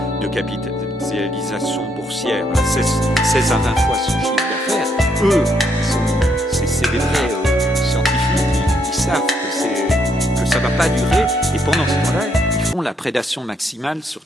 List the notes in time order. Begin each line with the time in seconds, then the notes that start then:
Already playing: B1 A3 C#4 D4 F#4 A4 A5
1.01 C#4 D4 F#4 A4
1.61 C#4 D4 F#4 A4
2.23 C4 E4 G4 D5
2.53 A1 C4 E4 G4 A4 E5, kick, shaker
2.57 C5
2.71 shaker
2.86 shaker
3.02 shaker
3.16 A5, finger snap, shaker
3.44 C4 E4 G4, shaker
3.50 B4
3.62 kick, shaker
3.77 E1 G5, kick, shaker
3.94 shaker
4.08 A1, shaker
4.22 C4 E4 G4 C5, shaker
4.38 finger snap, shaker
4.67 C4 E4 G4, shaker
4.72 B4
4.85 shaker
4.99 A1 E5, kick, shaker
5.16 shaker
5.30 D5, shaker
5.46 shaker
5.61 finger snap, shaker
5.88 C4 E4 G4 C5, shaker
5.93 A4
6.07 shaker
6.21 E1 B4, finger snap, kick, shaker
6.38 shaker
6.52 E1, shaker
6.68 shaker
6.84 finger snap, shaker
6.96 C#4 D4 F#4, shaker
7.02 A4
7.14 B1, shaker
7.29 shaker
7.45 B1 C#5, kick, shaker
7.60 shaker
7.75 shaker
7.90 shaker
8.06 A5, finger snap, shaker
8.34 C#4 D4 F#4, shaker
8.39 A4
8.52 kick, shaker
8.61 A5
8.67 F#1 G#5, kick, shaker
8.84 shaker
8.98 B1, shaker
9.12 C#4 D4 F#4 B4, shaker
9.29 finger snap, shaker
9.56 C#4 D4 F#4, shaker
9.62 A4
9.76 shaker
9.89 B1 E5, kick, shaker
10.05 shaker
10.21 shaker
10.36 shaker
10.51 D5, finger snap, shaker
10.79 B3 D4 F#4, shaker
10.84 A4
10.97 shaker
11.11 F#1 F#5, finger snap, kick, shaker
11.28 shaker
11.42 F#1, shaker
11.58 shaker
11.73 finger snap, shaker
11.87 C#4 D4 F#4 A4, shaker
12.04 B1, shaker
12.20 shaker
12.34 A1 C3 G4 E5, kick, shaker
12.51 shaker
12.65 shaker